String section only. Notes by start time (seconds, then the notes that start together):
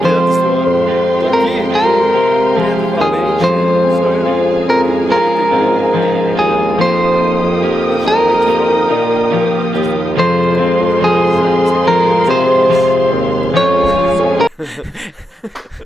Already playing: F5
0.03 G#3 G5 C6
3.40 G#4 G#5
6.79 A#4 G5 D#6
10.17 G#4 C5 F5 C6
13.55 C#4 G#4 G#5